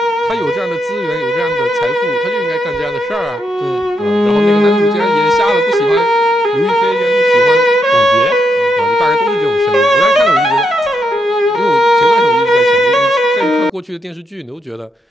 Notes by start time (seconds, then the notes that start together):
Already playing: A#4
0.47 B4
3.41 F#4
4.01 G#3 G#4
5.00 A#4
5.48 B4
5.73 G#4
5.97 A#4
6.45 G#4
6.69 A#4
6.92 B4
7.86 C#5
8.32 B4
8.79 A#4
9.27 G#4
9.74 C#5
10.16 D#5
10.27 E5
10.37 F#5
10.45 G#5
10.52 A#5
10.58 G#5
10.64 F#5
10.71 E5
10.78 D#5
10.87 C#5
10.94 B4
11.02 A#4
11.11 G#4
11.55 A#4
12.48 B4
12.93 C#5
13.17 B4
13.40 D#4 A#4